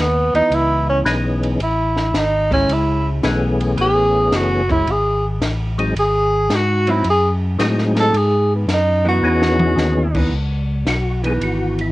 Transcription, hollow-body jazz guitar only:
0, 0, Header, 1, 2, 480
1, 0, Start_track
1, 0, Key_signature, 4, "minor"
1, 0, Tempo, 544959
1, 1410, Time_signature, 4, 2, 24, 8
1, 10490, End_track
2, 0, Start_track
2, 0, Title_t, "Hollow-body jazz guitar"
2, 0, Program_c, 0, 26
2, 306, Note_on_c, 0, 52, 63
2, 307, Note_on_c, 0, 59, 65
2, 312, Note_on_c, 0, 63, 67
2, 904, Note_off_c, 0, 52, 0
2, 905, Note_off_c, 0, 59, 0
2, 907, Note_off_c, 0, 63, 0
2, 2210, Note_on_c, 0, 56, 64
2, 2219, Note_on_c, 0, 61, 74
2, 2224, Note_on_c, 0, 64, 70
2, 2816, Note_off_c, 0, 56, 0
2, 2820, Note_off_c, 0, 61, 0
2, 2823, Note_off_c, 0, 64, 0
2, 4133, Note_on_c, 0, 56, 66
2, 4142, Note_on_c, 0, 61, 71
2, 4147, Note_on_c, 0, 64, 72
2, 4273, Note_off_c, 0, 56, 0
2, 4277, Note_off_c, 0, 61, 0
2, 4280, Note_off_c, 0, 64, 0
2, 6057, Note_on_c, 0, 54, 68
2, 6061, Note_on_c, 0, 60, 73
2, 6064, Note_on_c, 0, 63, 73
2, 6195, Note_off_c, 0, 54, 0
2, 6197, Note_off_c, 0, 60, 0
2, 6199, Note_off_c, 0, 63, 0
2, 7970, Note_on_c, 0, 52, 72
2, 7978, Note_on_c, 0, 59, 75
2, 7982, Note_on_c, 0, 63, 70
2, 8577, Note_off_c, 0, 52, 0
2, 8581, Note_off_c, 0, 59, 0
2, 8583, Note_off_c, 0, 63, 0
2, 8937, Note_on_c, 0, 52, 74
2, 8943, Note_on_c, 0, 59, 79
2, 8950, Note_on_c, 0, 63, 86
2, 9076, Note_off_c, 0, 52, 0
2, 9079, Note_off_c, 0, 59, 0
2, 9082, Note_off_c, 0, 63, 0
2, 9897, Note_on_c, 0, 52, 71
2, 9909, Note_on_c, 0, 59, 76
2, 9909, Note_on_c, 0, 63, 73
2, 10490, Note_off_c, 0, 52, 0
2, 10490, Note_off_c, 0, 59, 0
2, 10490, Note_off_c, 0, 63, 0
2, 10490, End_track
0, 0, End_of_file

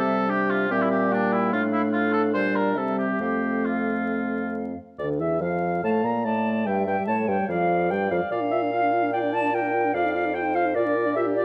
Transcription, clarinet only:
0, 0, Header, 1, 2, 480
1, 0, Start_track
1, 0, Key_signature, -1, "major"
1, 0, Tempo, 412655
1, 1773, Time_signature, 4, 2, 24, 8
1, 3215, Tempo, 446097
1, 5615, Key_signature, -1, "minor"
1, 5615, Tempo, 421053
1, 7055, Tempo, 408998
1, 13142, End_track
2, 0, Start_track
2, 0, Title_t, "Clarinet"
2, 0, Program_c, 0, 71
2, 0, Note_on_c, 0, 60, 51
2, 338, Note_on_c, 0, 62, 59
2, 356, Note_off_c, 0, 60, 0
2, 813, Note_off_c, 0, 62, 0
2, 820, Note_on_c, 0, 60, 51
2, 1298, Note_on_c, 0, 58, 58
2, 1315, Note_off_c, 0, 60, 0
2, 1784, Note_on_c, 0, 62, 55
2, 1801, Note_off_c, 0, 58, 0
2, 3236, Note_on_c, 0, 60, 45
2, 3252, Note_off_c, 0, 62, 0
2, 3692, Note_off_c, 0, 60, 0
2, 3699, Note_on_c, 0, 60, 43
2, 5350, Note_off_c, 0, 60, 0
2, 6573, Note_on_c, 0, 77, 50
2, 7019, Note_off_c, 0, 77, 0
2, 7050, Note_on_c, 0, 74, 47
2, 7539, Note_on_c, 0, 76, 52
2, 7557, Note_off_c, 0, 74, 0
2, 8033, Note_on_c, 0, 73, 51
2, 8050, Note_off_c, 0, 76, 0
2, 8523, Note_on_c, 0, 74, 50
2, 8541, Note_off_c, 0, 73, 0
2, 9459, Note_off_c, 0, 74, 0
2, 9466, Note_on_c, 0, 77, 61
2, 10411, Note_off_c, 0, 77, 0
2, 10430, Note_on_c, 0, 74, 59
2, 10899, Note_off_c, 0, 74, 0
2, 10916, Note_on_c, 0, 70, 55
2, 11377, Note_on_c, 0, 74, 62
2, 11394, Note_off_c, 0, 70, 0
2, 11853, Note_on_c, 0, 72, 57
2, 11871, Note_off_c, 0, 74, 0
2, 12336, Note_on_c, 0, 70, 62
2, 12354, Note_off_c, 0, 72, 0
2, 12813, Note_on_c, 0, 67, 66
2, 12831, Note_off_c, 0, 70, 0
2, 13142, Note_off_c, 0, 67, 0
2, 13142, End_track
0, 0, End_of_file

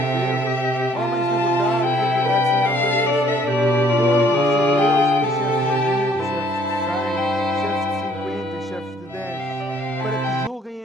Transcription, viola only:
0, 0, Header, 1, 2, 480
1, 0, Start_track
1, 0, Key_signature, 0, "major"
1, 0, Tempo, 998336
1, 466, Time_signature, 3, 2, 24, 8
1, 466, Tempo, 869565
1, 946, Tempo, 818554
1, 1906, Tempo, 875912
1, 2866, Tempo, 964630
1, 4786, Tempo, 909091
1, 5517, End_track
2, 0, Start_track
2, 0, Title_t, "Viola"
2, 0, Program_c, 0, 41
2, 0, Note_on_c, 0, 69, 80
2, 226, Note_on_c, 0, 67, 78
2, 234, Note_off_c, 0, 69, 0
2, 467, Note_on_c, 0, 65, 76
2, 475, Note_off_c, 0, 67, 0
2, 950, Note_on_c, 0, 69, 84
2, 959, Note_off_c, 0, 65, 0
2, 1186, Note_on_c, 0, 71, 76
2, 1195, Note_off_c, 0, 69, 0
2, 1423, Note_on_c, 0, 69, 90
2, 1432, Note_off_c, 0, 71, 0
2, 1901, Note_on_c, 0, 67, 84
2, 1910, Note_off_c, 0, 69, 0
2, 2135, Note_on_c, 0, 65, 83
2, 2144, Note_off_c, 0, 67, 0
2, 2378, Note_on_c, 0, 68, 94
2, 2386, Note_off_c, 0, 65, 0
2, 2863, Note_off_c, 0, 68, 0
2, 2866, Note_on_c, 0, 69, 86
2, 3099, Note_on_c, 0, 67, 73
2, 3106, Note_off_c, 0, 69, 0
2, 3345, Note_on_c, 0, 64, 76
2, 3352, Note_off_c, 0, 67, 0
2, 4548, Note_off_c, 0, 64, 0
2, 5266, Note_on_c, 0, 72, 63
2, 5517, Note_off_c, 0, 72, 0
2, 5517, End_track
0, 0, End_of_file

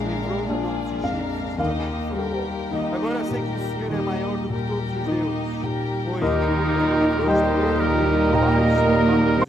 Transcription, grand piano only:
0, 0, Header, 1, 2, 480
1, 0, Start_track
1, 0, Key_signature, -3, "major"
1, 0, Tempo, 1102941
1, 692, Time_signature, 4, 2, 24, 8
1, 692, Tempo, 1153846
1, 2612, Tempo, 1063830
1, 4075, End_track
2, 0, Start_track
2, 0, Title_t, "Grand piano"
2, 0, Program_c, 0, 0
2, 0, Control_c, 0, 64, 127
2, 0, Note_on_c, 0, 34, 44
2, 0, Note_on_c, 0, 56, 30
2, 0, Note_on_c, 0, 79, 45
2, 211, Note_on_c, 0, 62, 37
2, 355, Note_off_c, 0, 56, 0
2, 429, Note_off_c, 0, 79, 0
2, 448, Note_on_c, 0, 41, 31
2, 451, Note_on_c, 0, 77, 45
2, 595, Note_off_c, 0, 62, 0
2, 676, Note_off_c, 0, 34, 0
2, 677, Note_off_c, 0, 77, 0
2, 687, Note_on_c, 0, 39, 35
2, 693, Note_off_c, 0, 41, 0
2, 694, Note_on_c, 0, 77, 45
2, 700, Control_c, 0, 64, 0
2, 767, Control_c, 0, 64, 127
2, 915, Note_on_c, 0, 55, 31
2, 1152, Note_off_c, 0, 77, 0
2, 1160, Note_on_c, 0, 63, 34
2, 1167, Note_on_c, 0, 75, 30
2, 1305, Note_off_c, 0, 55, 0
2, 1405, Note_on_c, 0, 46, 28
2, 1553, Note_off_c, 0, 63, 0
2, 1637, Note_off_c, 0, 39, 0
2, 1665, Note_on_c, 0, 55, 31
2, 1800, Note_off_c, 0, 46, 0
2, 1901, Note_on_c, 0, 46, 29
2, 2046, Note_off_c, 0, 55, 0
2, 2136, Note_on_c, 0, 63, 35
2, 2281, Note_off_c, 0, 46, 0
2, 2360, Note_off_c, 0, 75, 0
2, 2373, Note_on_c, 0, 46, 29
2, 2521, Note_off_c, 0, 63, 0
2, 2611, Note_off_c, 0, 46, 0
2, 2616, Note_on_c, 0, 75, 55
2, 2617, Note_on_c, 0, 39, 52
2, 2619, Note_on_c, 0, 63, 45
2, 2620, Note_on_c, 0, 70, 41
2, 2622, Control_c, 0, 64, 0
2, 2692, Control_c, 0, 64, 127
2, 2730, Note_off_c, 0, 63, 0
2, 2737, Note_on_c, 0, 63, 43
2, 2852, Note_off_c, 0, 70, 0
2, 2859, Note_on_c, 0, 70, 48
2, 2931, Note_off_c, 0, 63, 0
2, 2975, Note_on_c, 0, 63, 46
2, 3051, Note_off_c, 0, 70, 0
2, 3082, Note_off_c, 0, 75, 0
2, 3093, Note_on_c, 0, 55, 43
2, 3096, Note_on_c, 0, 79, 54
2, 3100, Note_on_c, 0, 67, 45
2, 3100, Note_on_c, 0, 75, 43
2, 3168, Note_off_c, 0, 63, 0
2, 3215, Note_on_c, 0, 63, 42
2, 3285, Note_off_c, 0, 55, 0
2, 3323, Note_on_c, 0, 70, 45
2, 3405, Note_off_c, 0, 63, 0
2, 3448, Note_on_c, 0, 63, 45
2, 3519, Note_off_c, 0, 70, 0
2, 3554, Note_off_c, 0, 79, 0
2, 3556, Note_off_c, 0, 67, 0
2, 3556, Note_off_c, 0, 75, 0
2, 3557, Note_off_c, 0, 39, 0
2, 3571, Note_on_c, 0, 82, 61
2, 3573, Note_on_c, 0, 46, 47
2, 3576, Note_on_c, 0, 70, 49
2, 3579, Note_on_c, 0, 79, 46
2, 3642, Note_off_c, 0, 63, 0
2, 3688, Note_on_c, 0, 63, 42
2, 3766, Note_off_c, 0, 46, 0
2, 3806, Note_off_c, 0, 70, 0
2, 3813, Note_on_c, 0, 70, 46
2, 3884, Note_off_c, 0, 63, 0
2, 3924, Note_on_c, 0, 63, 41
2, 4006, Note_off_c, 0, 70, 0
2, 4035, Note_off_c, 0, 82, 0
2, 4039, Note_off_c, 0, 79, 0
2, 4042, Note_on_c, 0, 55, 47
2, 4061, Note_on_c, 0, 84, 60
2, 4075, Note_off_c, 0, 55, 0
2, 4075, Note_off_c, 0, 63, 0
2, 4075, Note_off_c, 0, 84, 0
2, 4075, End_track
0, 0, End_of_file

